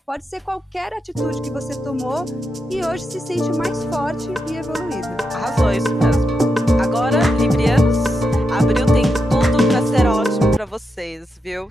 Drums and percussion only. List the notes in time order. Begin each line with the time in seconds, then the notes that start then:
1.17 shaker
1.33 shaker
1.44 shaker
1.60 shaker
1.72 shaker
1.99 shaker
2.16 shaker
2.27 shaker
2.43 shaker
2.55 shaker
2.71 shaker
2.82 shaker
2.99 shaker
3.10 shaker
3.26 shaker
3.37 shaker
3.53 shaker
3.64 cross-stick, shaker
3.81 shaker
3.92 shaker
4.19 shaker
4.36 cross-stick, shaker
4.47 shaker
4.63 shaker
4.75 cross-stick, shaker
4.91 shaker
5.03 shaker
5.19 cross-stick, shaker
5.31 shaker
5.46 shaker
5.57 kick, high agogo, shaker
5.74 shaker
5.85 cross-stick, shaker
6.01 high agogo, shaker
6.13 kick, low woodblock, shaker
6.29 high agogo
6.40 shaker
6.56 cross-stick, shaker
6.67 kick, high agogo, shaker
6.83 shaker
6.95 shaker
7.11 high agogo, shaker
7.23 kick, clap, shaker
7.38 high agogo, shaker
7.51 shaker
7.66 shaker
7.77 kick, high agogo, shaker
7.94 shaker
8.05 cross-stick, shaker
8.21 high agogo, shaker
8.33 kick, low woodblock, shaker
8.49 high agogo
8.60 shaker
8.76 cross-stick, shaker
8.88 kick, high agogo, shaker
9.03 snare, shaker
9.15 cross-stick, shaker
9.31 high agogo, shaker
9.43 kick, clap, shaker
9.59 cross-stick, snare, high agogo, shaker
9.70 snare, shaker
9.86 shaker
9.98 kick, high agogo, shaker
10.14 shaker
10.25 cross-stick, shaker
10.41 high agogo, shaker
10.53 kick, low woodblock, shaker